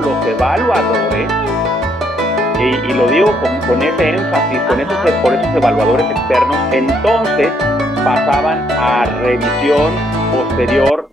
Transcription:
Already playing: upright bass A1, steel-string acoustic guitar A2, five-string banjo C#4 E4 A4, resonator guitar played with a steel bar E5
0.02 steel-string acoustic guitar E3 A3 C#4 E4, five-string banjo A3
0.21 five-string banjo C#4, steel-string acoustic guitar C#4 E4, resonator guitar played with a steel bar D5
0.39 steel-string acoustic guitar E2, upright bass E2, five-string banjo A3, resonator guitar played with a steel bar C#5
0.57 resonator guitar played with a steel bar E4, five-string banjo A4
0.75 steel-string acoustic guitar E3 A3 C#4 E4, five-string banjo C#4, resonator guitar played with a steel bar A4
0.93 five-string banjo A4, resonator guitar played with a steel bar C#5
1.10 upright bass A1, steel-string acoustic guitar A2, five-string banjo A3, resonator guitar played with a steel bar C#5
1.29 resonator guitar played with a steel bar A4, five-string banjo A4
1.46 steel-string acoustic guitar E3 A3 C#4 E4, five-string banjo E4, resonator guitar played with a steel bar G4
1.65 five-string banjo C#4, resonator guitar played with a steel bar B4
1.82 upright bass E2, steel-string acoustic guitar E2, five-string banjo A4, resonator guitar played with a steel bar C#5
2.01 five-string banjo C#4, resonator guitar played with a steel bar D5
2.18 steel-string acoustic guitar E3 A3 C#4 E4, five-string banjo E4, resonator guitar played with a steel bar B4
2.37 resonator guitar played with a steel bar G#4, five-string banjo A4
2.54 upright bass A1, steel-string acoustic guitar A2, five-string banjo E4, resonator guitar played with a steel bar A4
2.72 five-string banjo A3, resonator guitar played with a steel bar B4
2.89 five-string banjo E3, steel-string acoustic guitar E3 A3 C#4 E4, resonator guitar played with a steel bar C#5
3.08 five-string banjo E4, resonator guitar played with a steel bar D5
3.26 steel-string acoustic guitar E2, upright bass E2, five-string banjo A3, resonator guitar played with a steel bar C#5
3.45 five-string banjo C#4, resonator guitar played with a steel bar E5
3.61 steel-string acoustic guitar E3 A3 C#4 E4, five-string banjo A4
3.80 steel-string acoustic guitar C#4 E4, five-string banjo E4, resonator guitar played with a steel bar C5
3.98 upright bass A1, steel-string acoustic guitar A2, five-string banjo A3, resonator guitar played with a steel bar C#5
4.18 five-string banjo C#4, resonator guitar played with a steel bar D5
4.33 steel-string acoustic guitar E3 A3 C#4 E4, mandolin A3 E4 C#5 A5, five-string banjo E4, resonator guitar played with a steel bar E5
4.54 five-string banjo A4, resonator guitar played with a steel bar D5
4.70 steel-string acoustic guitar E2, upright bass E2, five-string banjo A3, resonator guitar played with a steel bar C#5
4.90 five-string banjo E4, resonator guitar played with a steel bar D5
5.07 steel-string acoustic guitar E3 A3 C#4 E4, mandolin A3 E4 C#5 A5, five-string banjo C#4, resonator guitar played with a steel bar E5
5.25 five-string banjo A3, resonator guitar played with a steel bar F5
5.43 upright bass A1, steel-string acoustic guitar A2, five-string banjo E4, resonator guitar played with a steel bar E5
5.62 five-string banjo A3, resonator guitar played with a steel bar F5
5.79 steel-string acoustic guitar E3 A3 C#4 E4, five-string banjo E3, mandolin A3 E4 C#5 A5, resonator guitar played with a steel bar F#5
5.99 five-string banjo E4, resonator guitar played with a steel bar G5
6.16 upright bass E2, steel-string acoustic guitar E2, five-string banjo A3, resonator guitar played with a steel bar A5
6.34 five-string banjo C#4, resonator guitar played with a steel bar B5
6.52 steel-string acoustic guitar E3 A3 C#4 E4, mandolin A3 E4 C#5 A5, five-string banjo A4, resonator guitar played with a steel bar G5
6.71 five-string banjo E4, resonator guitar played with a steel bar E5
6.88 upright bass D2, steel-string acoustic guitar D3, five-string banjo A3, resonator guitar played with a steel bar F#5
7.07 five-string banjo A4, resonator guitar played with a steel bar E5
7.24 steel-string acoustic guitar D3 A3 D4 F#4, mandolin A3 F#4 D5 F#5, five-string banjo F#4, resonator guitar played with a steel bar D5
7.43 five-string banjo D4, steel-string acoustic guitar D4 F#4, resonator guitar played with a steel bar C#5
7.59 upright bass A1, steel-string acoustic guitar A2, five-string banjo A4, resonator guitar played with a steel bar D5
7.79 five-string banjo D4, resonator guitar played with a steel bar C#5
7.96 steel-string acoustic guitar D3 A3 D4 F#4, mandolin A3 F#4 D5 F#5, five-string banjo F#4, resonator guitar played with a steel bar D5
8.16 five-string banjo A4, resonator guitar played with a steel bar E5
8.32 upright bass D2, steel-string acoustic guitar D3, five-string banjo F#4, resonator guitar played with a steel bar F#5
8.52 five-string banjo A3
8.69 steel-string acoustic guitar D3 A3 D4 F#4, five-string banjo F#3, mandolin A3 F#4 D5 F#5, resonator guitar played with a steel bar E5
8.87 five-string banjo F#4, resonator guitar played with a steel bar C#5
9.05 upright bass A1, steel-string acoustic guitar A2, five-string banjo A3, resonator guitar played with a steel bar D5
9.24 five-string banjo D4
9.41 steel-string acoustic guitar D3 A3 D4 F#4, mandolin A3 F#4 D5 F#5, five-string banjo A4, fiddle B4
9.61 five-string banjo F#4
9.77 upright bass A1, steel-string acoustic guitar A2, five-string banjo E4, fiddle A4
9.96 five-string banjo A3, fiddle G4
10.12 steel-string acoustic guitar E3 A3 C#4 E4, five-string banjo E3, mandolin A3 E4 C#5 A5, fiddle A4
10.32 steel-string acoustic guitar C#4 E4, five-string banjo E4
10.50 upright bass E1, steel-string acoustic guitar E2, five-string banjo A3, resonator guitar played with a steel bar C#5
10.68 five-string banjo C#4, resonator guitar played with a steel bar D5
10.86 steel-string acoustic guitar E3 A3 C#4, mandolin A3 E4 C#5 A5, five-string banjo A4, resonator guitar played with a steel bar E5

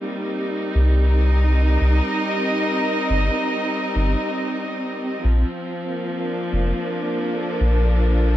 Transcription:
Already playing: string section G3 A#3 C4 D#4
0.75 sub bass C2
1.02 string section A#4
1.23 string section D#5
1.81 sub bass C2
3.10 sub bass G1
3.96 sub bass G1
5.23 sub bass A#1, string section F3
5.91 string section A#3
6.23 string section D4
6.53 sub bass F1
7.34 string section A4
7.61 sub bass A#1
8.33 string section D5

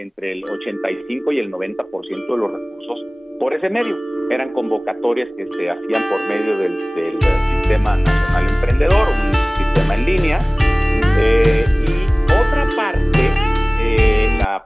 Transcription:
0.43 vibraphone D4 E4 F4
0.47 vibraphone A4
2.13 vibraphone D4 E4 F4
2.17 vibraphone D5
3.81 vibraphone D4 E4 F4
3.85 vibraphone A4
5.51 vibraphone D4 E4 F4 A4
5.92 vibraphone D4 E4 F4, clean electric guitar G4
5.97 vibraphone A4
7.19 analog synth bass D1, vibraphone D4 F4 E5, clean electric guitar A4, kick, ride
7.24 vibraphone A4
7.64 analog synth bass G1, ride
7.86 analog synth bass F1, ride
8.06 clean electric guitar F4, snare, ride
8.29 analog synth bass D1, snare
8.48 ride
8.70 kick
8.88 vibraphone D4 E4 F4, clean electric guitar G4, kick, ride
8.93 vibraphone D5
9.33 clean electric guitar A4, kick, open hi-hat
9.55 analog synth bass D1, ride
9.75 snare, ride
9.98 ride
10.18 snare, ride
10.40 snare
10.58 analog synth bass D1, vibraphone D4 E4 F4, clean electric guitar G4, kick, ride
10.62 vibraphone A4
10.82 ride
11.02 analog synth bass G1, clean electric guitar G4, snare, ride
11.25 analog synth bass F1
11.44 snare, ride
11.66 analog synth bass D1, kick
11.87 snare, ride
11.91 clean electric guitar F4
12.08 kick
12.27 vibraphone D4 E4 F4 A4, clean electric guitar A4, kick, ride
12.68 vibraphone D4 E4 F4, ride
12.73 vibraphone A4
12.94 analog synth bass D1
13.13 clean electric guitar G4, snare, ride
13.36 clean electric guitar A4
13.55 ride
13.95 analog synth bass E1, vibraphone A#3 E4 G4, clean electric guitar G4, kick, ride
14.00 vibraphone A#4
14.40 analog synth bass A1, ride

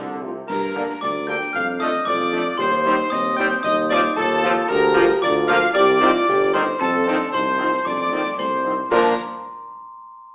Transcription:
Already playing: tuba C2, trombone section D3, euphonium F4, woodwind section A4, glockenspiel A5, piccolo A5
0.23 trombone section C3, french horn section A3 C4 F4
0.47 tuba G2, euphonium G4, woodwind section A#4, trumpet section A#4, glockenspiel A#5, piccolo A#5, concert bass drum, snare, crash
0.75 trombone section D3 A#3, french horn section G3 A#3 D4, euphonium D4, snare
0.90 snare
1.01 tuba D2, trumpet section D5, woodwind section D5, glockenspiel D6, piccolo D6, concert bass drum, snare
1.27 trombone section D3 A#3, french horn section G3 A#3 D4, trumpet section G5, woodwind section G5, glockenspiel G6, piccolo G6
1.41 snare
1.53 tuba F2, woodwind section F5, trumpet section F5, glockenspiel F6, piccolo F6, concert bass drum, snare
1.80 trombone section F3 A3, french horn section A3 D4, trumpet section D#5, woodwind section D#5, glockenspiel D#6, piccolo D#6, snare
1.93 snare
2.05 tuba F2, euphonium F4, trumpet section D5, woodwind section D5, glockenspiel D6, piccolo D6, concert bass drum, snare
2.20 snare
2.32 trombone section F3 A3, french horn section A3 D4, snare
2.58 tuba D#2, euphonium G4, trumpet section C5, woodwind section C5, glockenspiel C6, piccolo C6, concert bass drum, snare, crash
2.85 french horn section G3 C4 D#4, trombone section G3 C4, euphonium D#4, snare
2.98 snare
3.10 tuba D#2, euphonium C4, trumpet section D#5, woodwind section D#5, glockenspiel D#6, piccolo D#6, concert bass drum, snare
3.36 french horn section G3 C4 D#4, trombone section G3 C4, trumpet section G5, woodwind section G5, glockenspiel G6, piccolo G6
3.52 snare
3.63 tuba D#2, euphonium D#4, woodwind section D#5, trumpet section D#5, glockenspiel D#6, piccolo D#6, concert bass drum, snare
3.90 french horn section F3 C4 F4, trombone section F3 C4, trumpet section D5, woodwind section D5, piccolo D6, glockenspiel D6, snare
4.04 snare
4.16 tuba D#2, euphonium F4, woodwind section A4, trumpet section A4, glockenspiel A5, piccolo A5, concert bass drum, snare
4.31 snare
4.43 french horn section F3 C4 F4, trombone section F3 C4, snare
4.68 tuba D2, euphonium G4, woodwind section A#4, trumpet section A#4, glockenspiel A#5, piccolo A#5, concert bass drum, snare, crash
4.94 trombone section F3 A#3, french horn section F3 A#3 F4, snare
5.11 snare
5.21 tuba D2, euphonium F4, trumpet section D5, woodwind section D5, glockenspiel D6, piccolo D6, concert bass drum, snare
5.48 trombone section F3 A#3, french horn section F3 A#3 F4, trumpet section F5, woodwind section F5, glockenspiel F6, piccolo F6
5.63 snare
5.74 tuba C2, euphonium G4, woodwind section D5, trumpet section D5, glockenspiel D6, piccolo D6, concert bass drum, snare
6.01 trombone section D#3 C4, french horn section G3 C4 D#4, euphonium F4, snare
6.16 snare
6.28 tuba G1, euphonium G4, concert bass drum, snare
6.42 snare
6.53 trombone section D#3 C4, french horn section G3 C4 D#4, euphonium D#4, trumpet section C5, woodwind section C5, glockenspiel C6, piccolo C6, snare
6.80 tuba F2, euphonium C4, trumpet section A4, woodwind section A4, glockenspiel A5, piccolo A5, concert bass drum, snare, crash
7.06 trombone section D#3 C4, french horn section F3 C4 D#4, euphonium D4, snare
7.21 snare
7.32 tuba C2, euphonium D#4, trumpet section C5, woodwind section C5, piccolo C6, glockenspiel C6, concert bass drum, snare
7.58 trombone section D#3 C4, french horn section F3 C4 D#4, euphonium F4
7.74 snare
7.85 tuba F2, euphonium D4, trumpet section D5, woodwind section D5, glockenspiel D6, piccolo D6, concert bass drum, snare
8.12 trombone section D#3 C4, french horn section F3 C4 D#4, euphonium C4
8.38 tuba C2, euphonium A3, trumpet section C5, woodwind section C5, piccolo C6, glockenspiel C6, concert bass drum, snare
8.64 trombone section D#3 C4, french horn section F3 C4 D#4
8.90 tuba A#2, french horn section F3 A#3 D4, trombone section F3 D4, trumpet section A#4, woodwind section A#4, piccolo A#5, glockenspiel A#5, concert bass drum, snare, crash

